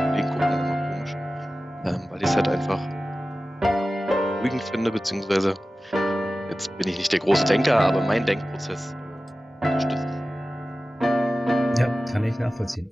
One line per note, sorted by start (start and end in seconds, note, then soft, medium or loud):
0.00 0.29 D3 medium
0.00 0.29 C4 medium
0.00 0.30 F4 medium
0.00 0.30 E5 medium
0.39 1.74 D3 medium
0.39 1.75 C4 medium
0.39 1.75 F4 medium
0.39 1.76 F5 medium
2.23 3.26 D3 medium
2.23 3.26 C4 medium
2.23 3.27 F4 medium
2.23 3.27 G5 medium
3.62 3.98 G3 medium
3.62 3.98 D4 medium
3.62 3.99 A#4 medium
3.62 3.99 F5 medium
4.08 5.43 G3 medium
4.08 5.44 D4 medium
4.08 4.17 A4 medium
4.08 5.45 C5 medium
4.17 5.48 A#4 medium
5.93 6.95 G3 medium
5.93 6.96 D4 medium
5.93 6.96 A#4 medium
5.93 6.97 D5 medium
7.31 7.67 D3 medium
7.31 7.67 C4 medium
7.31 7.68 F4 medium
7.31 7.68 E5 medium
7.77 9.13 D3 medium
7.77 9.13 C4 medium
7.77 9.14 F4 medium
7.77 9.14 E5 medium
9.62 10.64 D3 medium
9.62 10.65 C4 medium
9.62 10.65 F4 medium
9.62 10.66 E5 medium
11.00 11.36 C3 medium
11.00 11.37 A#3 medium
11.00 11.37 F4 medium
11.00 11.38 D5 medium
11.46 12.76 C3 medium
11.46 12.76 A#3 medium
11.46 12.76 F4 medium
11.46 12.76 D5 medium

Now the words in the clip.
Kollegen gucken dann immer komisch, ähm, weil ich es halt einfach ja, beruhigend finde, beziehungsweise jetzt bin ich nicht der große Denker, aber mein Denkprozess äh, unterstützt es. Ja, kann ich nachvollziehen.